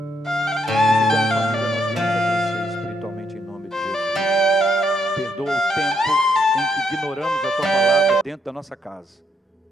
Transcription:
Already playing: D3
0.26 F5
0.47 G5
0.52 F5
0.56 G5
0.66 A2 A5
1.10 G5
1.31 F5
1.47 F5
1.54 D5
1.96 F3 F5
3.73 C5
3.94 D5
4.15 G3 G5
4.61 F5
4.83 D5
5.47 F5
5.70 G5
5.92 C6
6.36 A5
6.58 G5
7.22 C5
7.43 D5
7.62 G3 G5
8.09 C5

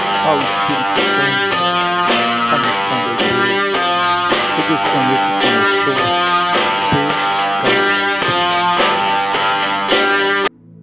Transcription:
Already playing: G1 G2
0.14 closed hi-hat
0.41 G1 G2, kick, closed hi-hat
0.69 closed hi-hat
0.96 G2 G3, snare, closed hi-hat
1.25 closed hi-hat
1.51 F2 F3, kick, closed hi-hat
1.80 closed hi-hat
2.08 A#1 A#2, snare, closed hi-hat
2.36 closed hi-hat
2.63 G1 G2, kick, closed hi-hat
2.92 closed hi-hat
3.18 G2 G3, snare, closed hi-hat
3.47 closed hi-hat
3.74 F2 F3, kick, closed hi-hat
4.03 closed hi-hat
4.30 G1 G2, snare, closed hi-hat
4.59 closed hi-hat
4.85 G1 G2, kick, closed hi-hat
5.15 closed hi-hat
5.41 G2 G3, snare, closed hi-hat
5.72 closed hi-hat
5.97 F2 F3, kick, closed hi-hat
6.26 closed hi-hat
6.53 G1 G2, snare, closed hi-hat
6.82 closed hi-hat
7.09 G1 G2, kick, closed hi-hat
7.38 closed hi-hat
7.65 G2 G3, snare, closed hi-hat
7.94 closed hi-hat
8.22 F2 F3, kick, closed hi-hat
8.51 closed hi-hat
8.77 G1 G2, snare, closed hi-hat
9.07 closed hi-hat
9.34 G1 G2, kick, closed hi-hat
9.62 closed hi-hat
9.88 G2 G3, snare, closed hi-hat
10.19 closed hi-hat

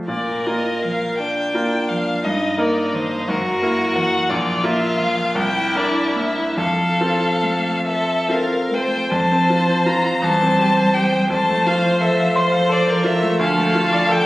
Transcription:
Already playing: F2 A3 F4 C5
0.08 A#2 A#4 D5
0.46 A#3 F4 A#4 D#5
0.83 F3 F5
1.19 D4 G5
1.55 A#3 F4 A#4
1.89 F3 F5
2.25 G2 D#4 D#5
2.58 A#3 D#4 A#4 D5
2.92 D#3 C5
3.28 F#2 F#4 A#4
3.62 A#3 E4 A#4
3.95 E3 F#5
4.30 A#1 F4 D5
4.63 A#3 F4 A#4 E5
4.99 F3 F5
5.35 C2 E4 G5
5.75 D4 E4 A#4 D5
6.16 A#3 E5
6.57 F2 A4 F5
7.00 C4 F4 A4
7.43 A3
7.86 A4 E5
8.28 C4 F4 A4 A#4 F5
8.71 A3 C5 G5
9.10 F2 F3 C5 A5
9.32 C4
9.50 F4
9.67 C5
9.86 F4 A#5
10.04 F5
10.22 E2 G3 C5 A5
10.42 C4
10.59 G4
10.77 C5
10.95 G4 G5
11.12 G5
11.30 F2 F3 C5 A5
11.49 A3
11.67 F4 F5
11.83 C5
12.01 A4 E5
12.19 F5
12.36 F3 C5 C6
12.52 F5
12.69 A4 D5
12.87 A#4 C5
13.04 F4 E5
13.23 A3
13.39 D2 F3 A4 F5
13.58 A3
13.75 F4
13.93 D5
14.09 A4 G5

